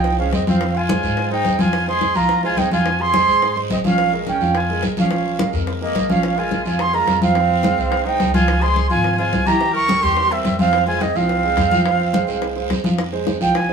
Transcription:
Already playing: C2 F3 D#4 F4 F5 G5
0.04 high bongo, high conga, long guiro
0.19 G#3 C#4 G#4 C5 F5, high bongo, high conga
0.33 F2 C4 D#5, high bongo, low bongo, high conga, short guiro
0.47 F3 C4 F4 F5, high conga, short guiro
0.61 F3 F4 F5, high bongo, long guiro
0.75 F4 G#5, high conga
0.89 G#3 G#4 C5, high bongo, high conga, short guiro
1.03 G#2 G#3 G#4 C5, high bongo, high conga, short guiro
1.17 high bongo, high conga, long guiro
1.30 G#3 D#4 G#4 C5 G5, high bongo, high conga
1.45 F2, high bongo, low bongo, high conga, short guiro
1.59 F3 F4 F5 G#5, high bongo, high conga, short guiro
1.73 high bongo, high conga, long guiro
1.87 G#3 G#4 C5 C6, high bongo, high conga
2.01 high bongo, high conga, short guiro
2.15 C2 F3 F4 F5 A#5, high bongo, high conga, short guiro
2.29 high bongo, high conga, long guiro
2.43 G#3 F4 G#4 C5 G#5, high bongo, high conga
2.57 F2 D#4 G5, high bongo, low bongo, high conga, short guiro
2.71 F3 F4 F5 G#5, high conga, short guiro
2.85 F3 F4 F5, high bongo, high conga
3.00 G#4 C6, high conga
3.14 G#3 G#4 C5, high bongo, high conga, short guiro
3.28 G#2 G#3 G#4 C5, high bongo, high conga, short guiro
3.42 high bongo, high conga, long guiro
3.56 G#3 G#4 C5, high bongo, high conga
3.70 A#1 C4 D#5, high bongo, low bongo, high conga, short guiro
3.84 F3 C#4 F4 F5, high bongo, high conga, short guiro
3.98 high bongo, high conga, long guiro
4.12 G#3 G#4 A#4, high bongo, high conga
4.27 C#4 G5, high bongo, high conga, short guiro
4.41 F2 F3 F4 F5, high bongo, high conga, short guiro
4.55 F4 G#5, high bongo, high conga, long guiro
4.69 G#3 G#4 A#4, high bongo, high conga
4.83 A#1, high bongo, low bongo, high conga, short guiro
4.97 F3 C#4 F4 F5, high conga, short guiro
5.11 F3 F4 F5, high bongo, high conga, long guiro
5.25 high conga
5.39 G#3 G#4 A#4, high bongo, high conga, short guiro
5.53 F2 G#3 G#4 A#4, high bongo, high conga, short guiro
5.67 high bongo, high conga, long guiro
5.81 G#3 A#3 G#4 A#4 D#5, high bongo, high conga
5.95 A#1, high bongo, low bongo, high conga, short guiro
6.09 F3 C#4 F4 F5, high bongo, high conga, short guiro
6.23 high bongo, high conga, long guiro
6.36 G#3 F4 G#4 A#4 G#5, high bongo, high conga
6.51 high bongo, high conga, short guiro
6.65 F2 F3 F4 F5 G#5, high bongo, high conga, short guiro
6.79 G#4 C6, high bongo, high conga, long guiro
6.93 G#3 F4 G#4 A#4 A#5, high bongo, high conga
7.07 F2, high bongo, low bongo, high conga, short guiro
7.21 F3 C4 F4 F5, high conga, short guiro
7.35 F3 F4 F5, high bongo, high conga, long guiro
7.50 high conga
7.63 G#3 G#4 C5, high bongo, high conga, short guiro
7.78 C2 G#3 G#4 C5, high bongo, high conga, short guiro
7.92 high bongo, high conga, long guiro
8.05 G#3 D#4 G#4 C5 G5, high bongo, high conga
8.20 C#2, high bongo, low bongo, high conga, short guiro
8.34 F3 F4 F5 G#5, high bongo, high conga, short guiro
8.48 high bongo, high conga, long guiro
8.61 G#3 G#4 C5 C6, high bongo, high conga
8.76 high bongo, high conga, short guiro
8.89 G#1 F3 F4 F5 G#5, high bongo, high conga, short guiro
9.04 high bongo, high conga, long guiro
9.17 G#3 F4 G#4 C5 G#5, high bongo, high conga
9.32 C2, high bongo, low bongo, high conga, short guiro
9.46 E3 E4 G4 E5 A#5, high conga, short guiro
9.61 E3 E4 E5, high bongo, high conga, long guiro
9.73 A#4 C#6, high conga
9.89 G3 G4 A#4, high bongo, high conga, short guiro
10.02 E2 G3 G4 A#4 C6, high bongo, high conga, short guiro
10.17 high bongo, high conga, long guiro
10.29 G3 C4 G4 A#4 E5, high bongo, high conga
10.44 F2, high bongo, low bongo, high conga, short guiro
10.58 F3 C4 F4 F5, high bongo, high conga, short guiro
10.73 high bongo, high conga, long guiro
10.87 G#3 F4 G#4 C5 G#5, high bongo, high conga
11.00 C4 D#5, high bongo, high conga, short guiro
11.15 C2 F3 C4 F4 F5, high bongo, high conga, short guiro
11.29 high bongo, high conga, long guiro
11.43 G#3 G#4 C5, high bongo, high conga
11.57 F2, high bongo, low bongo, high conga, short guiro
11.71 F3 F4 F5, high conga, short guiro
11.85 F3 F4 F5, high bongo, high conga, long guiro
12.00 high conga
12.13 G#3 G#4 C5, high bongo, high conga, short guiro
12.27 C2 G#3 G#4 C5, high bongo, high conga, short guiro
12.42 high bongo, high conga, long guiro
12.56 G#3 G#4 C5, high bongo, high conga
12.70 F2, high bongo, low bongo, high conga, short guiro
12.84 F3 F4 F5, high bongo, high conga, short guiro
12.98 high bongo, high conga, long guiro
13.12 G#3 G#4 C5, high bongo, high conga
13.27 high bongo, high conga, short guiro
13.40 C2 F3 F4 F5 G5, high bongo, high conga, short guiro
13.55 G#5, high bongo, high conga, long guiro
13.69 G#3 G#4 C5, high bongo, high conga

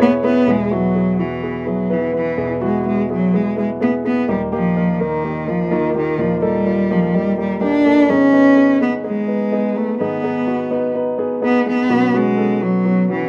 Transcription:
Already playing: E2 B2 B4
0.00 B3 E4 G#4 C#5
0.23 B3 E4 G#4 B4
0.47 E2 B2 G#3 B3 E4 G#4
0.71 F#3 B3 E4 F#4
0.94 B3 E4 G#4
1.19 E3 B3 E4 F#4
1.43 B3 E4 G#4
1.66 F#3 B3 E4 G#4
1.90 E3 B3 E4 B4
2.13 E3 B3 E4 B4
2.37 E2 B2 B3 E4 G#4
2.61 G#3 B3 E4 F#4
2.85 G#3 B3 E4 B4
3.10 F#3 B3 E4 G#4
3.33 G#3 B3 E4 G#4
3.56 G#3 B3 E4 G#4
3.80 B3 E4 G#4
4.04 B3 E4 G#4
4.28 D#2 A#2 G3 A#3 D#4 G4
4.52 F3 A#3 D#4 G4
4.76 A#3 D#4 A#4
4.94 F3
5.00 D#3 A#3 D#4 A#4
5.24 A#3 D#4 G4
5.47 F3 A#3 D#4 F4
5.70 D#3 A#3 D#4 F4
5.95 D#3 A#3 D#4 G4
6.18 D#2 A#2 F3 A#3 D#4 F4
6.42 G3 A#3 D#4 A4
6.66 A#3 D#4 F4
6.90 F3 A#3 D#4 G4
7.14 G3 A#3 D#4 G4
7.38 G3 A#3 D#4 G4
7.61 A#3 D4 D#4 G4
7.85 A#3 D#4 A4
8.09 G#2 D#3 B3 C#4 D#4 G#4
8.32 B3 D#4 B4
8.56 B3 D#4 G#4
8.80 B3 D#4 G#4
9.04 G#3 B3 D#4 G#4
9.27 B3 D#4 B4
9.52 B3 D#4 G#4
9.76 A3 B3 D#4 B4
10.00 G#2 D#3 B3 D#4 G#4
10.23 B3 D#4 G#4
10.47 B3 D#4 F#4
10.71 B3 D#4 B4
10.95 B3 D#4 B4
11.18 B3 D#4 G#4
11.42 B3 D#4 G#4
11.66 B3 D#4 G#4
11.89 B2 F#3 B3 C#4 F#4
12.14 G#3 B3 C#4 F#4
12.37 B3 C#4 A4
12.61 F#3 B3 C#4 F#4
12.85 B3 C#4 F#4
13.09 E3 B3 C#4 F#4

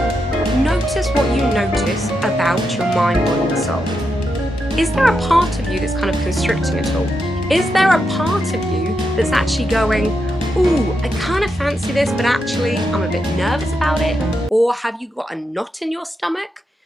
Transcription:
Already playing: F#4 C5
0.00 F5
0.10 F1, ride
0.31 A3 D#4 F4 G#4 C#5 D#5, ride
0.45 A1, snare, hi-hat pedal, ride
0.68 C#5, ride
0.81 A#1 D#5, ride
1.04 C#5, ride
1.15 C2 A#3 C#4 F4 G#4, snare, hi-hat pedal, ride
1.39 F5, ride
1.51 G2, ride
1.72 G#3 D4 F4 G4 B4 D5, kick, ride
1.86 G#2, snare, hi-hat pedal, ride
2.09 G#2 C#5, ride
2.21 C3 D#5, ride
2.45 C5, ride
2.57 A#2, snare, hi-hat pedal, ride
2.80 F5, ride
2.92 A2, ride
3.14 A3 C#4 D#4 F4 G#4 D#5, kick, ride
3.26 C#3, snare, hi-hat pedal, ride
3.49 A#3 C4 C#4 F4 G#4, ride
3.62 F2, ride
3.86 snare, ride
3.91 G#3
3.98 C#2, hi-hat pedal
4.22 ride
4.27 A#3
4.34 A#1, ride
4.39 C#4
4.58 C#4, ride
4.69 G#1 D#4, snare, hi-hat pedal, ride
4.93 F3 B3 C#4 D#4 G#4, ride
5.05 F1 B3, ride
5.29 ride
5.41 G#1, snare, hi-hat pedal, ride
5.64 D4, ride
5.77 A#1, ride
6.01 ride
6.12 D2, snare, hi-hat pedal, ride
6.35 D#3 F#3 C#4 F4, ride
6.48 D#2, ride
6.63 C4
6.72 C#4, ride
6.83 C#2, snare, hi-hat pedal, ride
7.08 D#4, ride
7.19 F#2 F4, ride
7.42 F4, ride
7.54 A#2 F#4, snare, hi-hat pedal, ride
7.77 F#3 A#3 C4 F4, ride
7.91 G#2 D#4, ride
8.13 ride
8.26 F#2, snare, hi-hat pedal, ride
8.41 F4
8.50 F#4, ride
8.62 F2, ride
8.86 ride
8.97 D#2, snare, hi-hat pedal, ride
9.21 F3 D#4, ride
9.33 C#2 C#4, ride
9.57 ride
9.70 A#1, snare, hi-hat pedal, ride
9.92 F3 C4 D#4, ride
10.05 C2 F4, ride
10.29 ride
10.40 C#2 F4, snare, hi-hat pedal, ride
10.64 F#3 A#3 D#4 F#4, snare, ride
10.76 C2, ride
10.99 ride
11.11 D#2, snare, hi-hat pedal, ride
11.23 C2
11.34 A#1, ride
11.47 F2, ride
11.70 ride
11.82 G#2, snare, hi-hat pedal, ride
12.06 A#3 C#4 G#4 C5, ride
12.18 A#2, ride
12.41 C#4, ride
12.53 F#2, snare, hi-hat pedal, ride
12.69 D4
12.75 D#4, snare, ride
12.88 F2
13.11 F4, ride
13.24 D#2 C#4, snare, hi-hat pedal, ride
13.46 D#4, ride
13.60 D2 E4, ride
13.83 D4, ride
13.96 C2, snare, hi-hat pedal, ride
14.20 F3 B3 C4 D#4, ride
14.32 B1 A#3, ride

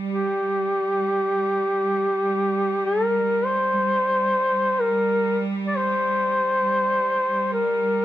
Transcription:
Already playing: G3
0.12 G4
2.86 A#4
3.45 C5
4.80 A#4
5.68 D5
5.77 C5
7.53 A#4

